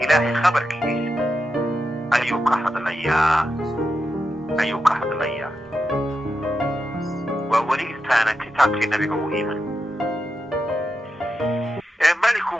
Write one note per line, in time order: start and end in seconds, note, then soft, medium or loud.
0.00 0.13 F3 soft
0.00 0.13 A3 soft
0.00 0.14 C4 soft
0.00 0.14 F4 medium
0.00 0.12 A#4 medium
0.00 0.14 C5 medium
0.00 0.10 D5 medium
0.00 0.14 D#5 medium
0.00 0.14 F5 loud
0.10 3.01 A#2 medium
0.10 0.79 A#4 medium
0.10 0.82 D5 medium
0.82 1.53 D3 soft
0.82 1.53 A#3 soft
0.82 1.53 F4 soft
0.82 1.17 D5 medium
0.82 1.19 F5 medium
1.17 1.53 C5 medium
1.17 1.52 D#5 medium
1.54 2.27 A#3 soft
1.54 2.27 D4 soft
1.54 2.28 F4 soft
1.54 2.64 A#4 soft
1.54 2.63 D5 medium
2.30 3.02 A#3 soft
2.30 3.02 D4 soft
2.30 3.03 F4 soft
3.05 5.86 D#2 soft
3.05 3.56 G4 soft
3.05 3.60 A#4 medium
3.42 4.81 A#2 soft
3.59 3.77 F4 soft
3.59 3.77 G#4 medium
3.78 5.16 D#3 soft
3.78 4.46 G4 soft
3.78 4.49 A#4 medium
4.14 5.51 G3 soft
4.49 5.86 A#3 soft
4.49 4.99 A#4 soft
4.49 4.98 D#5 medium
5.02 5.19 G#4 soft
5.02 5.20 C5 medium
5.20 5.70 A#4 soft
5.20 5.69 D5 medium
5.72 5.90 C5 soft
5.72 5.91 D#5 medium
5.90 8.61 C#2 soft
5.90 6.40 G#4 medium
5.90 6.44 C#5 medium
6.25 7.59 G#2 soft
6.43 6.60 C5 medium
6.43 6.61 D#5 medium
6.60 7.93 C#3 soft
6.60 7.25 C#5 medium
6.60 7.25 F5 medium
6.94 8.27 F3 soft
7.28 8.61 G#3 soft
7.28 8.28 G#4 soft
7.28 8.27 C#5 medium
8.62 11.36 G#2 soft
8.62 9.12 G#4 medium
8.62 9.16 C5 medium
8.99 10.31 D#3 soft
9.14 9.32 G4 soft
9.14 9.31 A#4 medium
9.32 10.66 G#3 soft
9.32 9.97 G#4 soft
9.32 9.96 C5 medium
9.67 11.00 C4 soft
10.00 11.36 D#4 soft
10.00 10.49 C5 medium
10.00 10.53 F5 medium
10.52 10.68 A#4 medium
10.52 10.68 D5 medium
10.68 11.18 C5 medium
10.68 11.23 D#5 medium
11.20 11.38 D5 soft
11.20 11.40 F5 medium
11.40 11.80 A#2 soft
11.40 11.80 A#4 medium
11.40 11.80 D#5 medium
11.77 11.80 G3 soft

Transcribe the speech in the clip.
ilaahay khabarkiisa ayuu ka hadlayaa ayuu ka hadlayaa waa weli intaanan kitaabkii nabiga u iman meliku